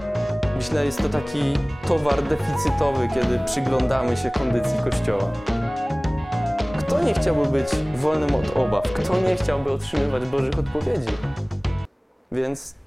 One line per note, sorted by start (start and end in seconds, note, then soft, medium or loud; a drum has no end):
0.00 0.29 G#3 medium
0.00 0.29 F4 medium
0.00 0.29 F#4 medium
0.00 0.29 C5 medium
0.00 0.82 D#5 medium
0.00 muted clean electric guitar stroke soft
0.00 closed hi-hat soft
0.15 0.25 A#1 loud
0.15 0.33 F#4 medium
0.15 0.29 G#4 medium
0.15 0.28 C#5 medium
0.15 open hi-hat medium
0.29 0.39 A1 medium
0.29 muted clean electric guitar stroke soft
0.29 closed hi-hat medium
0.43 0.63 G#1 loud
0.43 0.95 B3 medium
0.43 0.96 F#4 medium
0.43 0.69 F#4 medium
0.43 0.96 A#4 medium
0.43 0.69 B4 medium
0.43 0.96 C#5 medium
0.43 0.70 C#5 medium
0.43 kick loud
0.43 closed hi-hat medium
0.71 0.91 G#1 loud
0.71 muted clean electric guitar stroke soft
0.71 closed hi-hat medium
0.85 0.98 F#4 medium
0.85 0.99 B4 medium
0.85 0.99 C#5 medium
0.85 closed hi-hat medium
0.98 1.19 G#2 loud
0.98 kick loud
0.98 snare loud
0.98 clap medium
1.13 1.66 B3 loud
1.13 1.66 F#4 medium
1.13 1.26 F#4 medium
1.13 1.66 A#4 medium
1.13 1.27 B4 medium
1.13 1.27 C#5 medium
1.13 1.66 D#5 loud
1.13 closed hi-hat soft
1.27 1.41 F#4 medium
1.27 1.41 B4 medium
1.27 1.40 C#5 medium
1.27 closed hi-hat medium
1.41 1.51 C#2 medium
1.41 muted clean electric guitar stroke soft
1.41 closed hi-hat medium
1.55 1.75 C#2 medium
1.55 muted clean electric guitar stroke soft
1.55 kick loud
1.55 closed hi-hat medium
1.69 1.82 F#4 medium
1.69 1.83 B4 medium
1.69 1.83 C#5 medium
1.69 closed hi-hat soft
1.83 2.03 F#1 medium
1.83 2.25 B3 loud
1.83 1.97 F#4 medium
1.83 2.25 F#4 medium
1.83 2.25 A#4 medium
1.83 1.97 B4 medium
1.83 2.26 C#5 loud
1.83 1.96 C#5 medium
1.83 closed hi-hat medium
1.97 muted clean electric guitar stroke soft
1.97 closed hi-hat medium
2.10 muted clean electric guitar stroke soft
2.10 kick loud
2.10 snare loud
2.10 clap medium
2.25 2.35 C#2 medium
2.25 2.38 F#4 medium
2.25 2.38 B4 medium
2.25 2.39 C#5 medium
2.25 closed hi-hat soft
2.39 2.49 G#1 medium
2.39 2.67 B3 medium
2.39 2.68 F#4 medium
2.39 2.68 A#4 medium
2.39 2.68 C#5 loud
2.39 2.57 G#5 loud
2.39 muted clean electric guitar stroke soft
2.39 open hi-hat medium
2.53 2.63 G1 medium
2.53 2.71 B5 loud
2.53 muted clean electric guitar stroke soft
2.53 closed hi-hat medium
2.67 2.87 F#1 loud
2.67 2.93 B3 medium
2.67 2.93 E4 medium
2.67 2.94 A4 medium
2.67 3.13 G#5 loud
2.67 kick loud
2.67 closed hi-hat medium
2.95 3.15 F#1 medium
2.95 muted clean electric guitar stroke soft
2.95 closed hi-hat medium
3.09 3.52 A3 medium
3.09 3.22 B3 medium
3.09 3.52 E4 medium
3.09 3.23 E4 medium
3.09 3.52 G#4 medium
3.09 3.23 A4 medium
3.09 3.52 B4 medium
3.09 3.55 E5 loud
3.09 closed hi-hat soft
3.22 3.43 F#2 loud
3.22 kick loud
3.22 snare loud
3.22 clap medium
3.37 3.50 B3 medium
3.37 3.51 E4 medium
3.37 3.52 B4 medium
3.52 3.65 B3 medium
3.52 3.66 E4 medium
3.52 3.65 A4 medium
3.52 3.83 F#5 loud
3.52 closed hi-hat medium
3.65 3.76 B1 medium
3.65 4.18 A3 medium
3.65 4.18 E4 medium
3.65 4.18 G#4 medium
3.65 4.18 B4 medium
3.65 muted clean electric guitar stroke soft
3.65 closed hi-hat medium
3.80 3.99 B1 loud
3.80 3.97 D#5 medium
3.80 muted clean electric guitar stroke soft
3.80 kick loud
3.80 closed hi-hat medium
3.93 4.06 B3 medium
3.93 4.07 E4 medium
3.93 4.08 A4 medium
3.93 4.11 E5 medium
4.08 4.27 F#1 loud
4.08 4.21 B3 medium
4.08 4.21 E4 medium
4.08 4.20 A4 medium
4.08 4.37 F#5 loud
4.08 closed hi-hat medium
4.22 muted clean electric guitar stroke medium
4.22 closed hi-hat medium
4.35 4.78 A3 medium
4.35 4.78 E4 medium
4.35 4.78 G#4 medium
4.35 4.78 B4 medium
4.35 4.53 E5 medium
4.35 muted clean electric guitar stroke soft
4.35 kick loud
4.35 snare loud
4.35 clap medium
4.50 4.60 B1 medium
4.50 5.35 D#5 loud
4.50 muted clean electric guitar stroke soft
4.63 4.74 C2 loud
4.63 4.81 B3 medium
4.63 4.78 E4 medium
4.63 4.76 A4 medium
4.63 open hi-hat medium
4.78 4.88 B1 medium
4.78 muted clean electric guitar stroke soft
4.78 closed hi-hat medium
4.92 5.11 A#1 loud
4.92 5.44 G#3 medium
4.92 5.44 C#4 medium
4.92 5.18 D#4 medium
4.92 5.45 D#4 medium
4.92 5.18 G#4 medium
4.92 5.45 C5 medium
4.92 5.18 C#5 medium
4.92 kick loud
4.92 closed hi-hat medium
5.20 5.39 A#1 medium
5.20 muted clean electric guitar stroke soft
5.20 closed hi-hat medium
5.34 5.47 D#4 medium
5.34 5.47 G#4 medium
5.34 5.48 C#5 medium
5.34 closed hi-hat medium
5.47 5.68 A#2 loud
5.47 5.69 F5 medium
5.47 kick loud
5.47 snare loud
5.47 clap medium
5.61 6.14 G#3 medium
5.61 6.15 C#4 medium
5.61 6.15 D#4 medium
5.61 5.74 D#4 medium
5.61 5.75 G#4 medium
5.61 5.76 C#5 medium
5.61 6.15 C#5 medium
5.67 5.88 F#5 loud
5.75 5.89 D#4 medium
5.75 5.90 G#4 medium
5.75 5.88 C#5 medium
5.75 closed hi-hat medium
5.86 6.00 D#2 medium
5.86 6.07 G#5 loud
5.86 muted clean electric guitar stroke soft
5.86 closed hi-hat soft
6.04 6.24 D#2 loud
6.04 6.23 A#5 medium
6.04 muted clean electric guitar stroke soft
6.04 kick loud
6.04 closed hi-hat medium
6.18 6.30 D#4 medium
6.18 6.31 G#4 medium
6.18 6.32 C#5 medium
6.24 6.44 F#5 medium
6.32 6.52 A#1 loud
6.32 6.74 G#3 medium
6.32 6.74 C#4 medium
6.32 6.46 D#4 medium
6.32 6.74 D#4 medium
6.32 6.46 G#4 medium
6.32 6.74 C5 loud
6.32 6.45 C#5 medium
6.32 closed hi-hat medium
6.43 6.63 F5 medium
6.43 muted clean electric guitar stroke soft
6.43 closed hi-hat medium
6.59 6.79 D#5 medium
6.59 muted clean electric guitar stroke soft
6.59 kick loud
6.59 snare loud
6.59 clap medium
6.74 6.84 D#2 loud
6.74 6.87 D#4 medium
6.74 6.88 G#4 medium
6.74 6.88 C#5 medium
6.74 closed hi-hat soft
6.80 7.00 C#5 medium
6.88 6.98 F2 loud
6.88 7.16 G#3 medium
6.88 7.16 C#4 medium
6.88 7.16 D#4 medium
6.88 7.17 C5 loud
6.88 open hi-hat medium
6.99 7.12 E2 medium
6.99 7.19 F5 medium
6.99 muted clean electric guitar stroke medium
6.99 closed hi-hat medium
7.16 7.36 D#2 loud
7.16 7.42 F#4 medium
7.16 7.42 G#4 loud
7.16 7.42 C#5 medium
7.16 7.54 D#5 loud
7.16 kick loud
7.16 closed hi-hat medium
7.30 closed hi-hat soft
7.44 7.64 D#2 medium
7.44 muted clean electric guitar stroke soft
7.44 closed hi-hat medium
7.55 8.00 G#3 medium
7.55 8.00 F4 medium
7.55 8.00 F#4 medium
7.55 7.71 G#4 medium
7.55 7.80 C#5 medium
7.55 7.72 C#5 medium
7.55 8.00 C#5 medium
7.55 closed hi-hat medium
7.59 7.71 F#4 medium
7.71 7.92 D#3 loud
7.71 kick loud
7.71 snare loud
7.71 clap medium
7.85 7.98 F#4 medium
7.85 7.99 G#4 medium
7.85 8.01 D#5 medium
8.00 8.14 F#4 medium
8.00 8.13 G#4 medium
8.00 8.12 C#5 medium
8.00 closed hi-hat medium
8.14 8.24 D#2 loud
8.14 8.66 G#3 loud
8.14 8.67 F4 medium
8.14 8.67 F#4 medium
8.14 8.67 C#5 loud
8.14 muted clean electric guitar stroke medium
8.14 closed hi-hat soft
8.28 8.48 D#2 loud
8.28 muted clean electric guitar stroke medium
8.28 kick loud
8.28 snare medium
8.42 8.54 F#4 medium
8.42 8.55 G#4 medium
8.42 8.56 C#5 medium
8.42 snare medium
8.55 8.76 A#1 loud
8.55 8.70 F#4 medium
8.55 8.69 G#4 medium
8.55 8.68 C#5 medium
8.55 8.87 D#5 loud
8.70 muted clean electric guitar stroke soft
8.84 9.26 G#3 medium
8.84 9.26 F4 medium
8.84 9.26 F#4 medium
8.84 9.06 B4 loud
8.84 8.91 C5 medium
8.84 muted clean electric guitar stroke soft
8.84 kick loud
8.84 snare medium
8.91 9.30 C#5 medium
8.98 9.08 D#2 medium
8.98 muted clean electric guitar stroke soft
8.98 snare medium
9.05 9.41 C#5 medium
9.12 9.22 A#1 loud
9.12 9.30 F#4 medium
9.12 9.26 G#4 medium
9.12 9.24 C#5 loud
9.12 snare loud
9.26 9.36 A1 medium
9.26 muted clean electric guitar stroke soft
9.26 snare medium
9.39 9.60 G#1 loud
9.39 9.66 C#4 medium
9.39 9.66 F#4 medium
9.39 9.66 B4 medium
9.39 kick loud
9.39 closed hi-hat medium
9.68 9.88 G#1 medium
9.68 muted clean electric guitar stroke soft
9.68 closed hi-hat medium
9.82 9.95 C#4 soft
9.82 9.95 F#4 medium
9.82 9.96 B4 medium
9.82 closed hi-hat soft
9.96 10.16 G#2 loud
9.96 muted clean electric guitar stroke soft
9.96 kick loud
9.96 snare loud
9.96 clap medium
10.10 10.23 C#4 medium
10.10 10.23 F#4 medium
10.10 10.24 B4 medium
10.24 10.38 C#4 medium
10.24 10.38 F#4 medium
10.24 10.37 B4 medium
10.24 closed hi-hat medium
10.38 10.48 C#2 loud
10.38 muted clean electric guitar stroke soft
10.38 closed hi-hat soft
10.52 10.72 C#2 medium
10.52 muted clean electric guitar stroke soft
10.52 kick loud
10.52 closed hi-hat medium
10.66 10.79 C#4 medium
10.66 10.80 F#4 medium
10.66 10.80 B4 medium
10.66 closed hi-hat soft
10.80 11.00 F#1 medium
10.80 10.94 C#4 medium
10.80 10.95 F#4 medium
10.80 10.93 B4 medium
10.80 closed hi-hat medium
10.95 muted clean electric guitar stroke soft
10.95 closed hi-hat soft
11.08 muted clean electric guitar stroke soft
11.08 kick loud
11.08 snare loud
11.08 clap medium
11.22 11.33 C#2 medium
11.22 11.35 C#4 medium
11.22 11.36 F#4 medium
11.22 11.36 B4 medium
11.22 closed hi-hat soft
11.36 11.47 G#1 medium
11.36 muted clean electric guitar stroke soft
11.36 closed hi-hat medium
11.51 11.61 G1 medium
11.51 muted clean electric guitar stroke soft
11.51 closed hi-hat medium
11.64 11.84 F#1 loud
11.64 11.85 E4 medium
11.64 11.85 A4 medium
11.64 11.85 B4 loud
11.64 kick loud
11.64 closed hi-hat medium
11.79 closed hi-hat soft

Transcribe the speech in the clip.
Myślę, jest to taki towar deficytowy, kiedy przyglądamy się kondycji Kościoła. Kto nie chciałby być wolnym od obaw? Kto nie chciałby otrzymywać Bożych odpowiedzi? Więc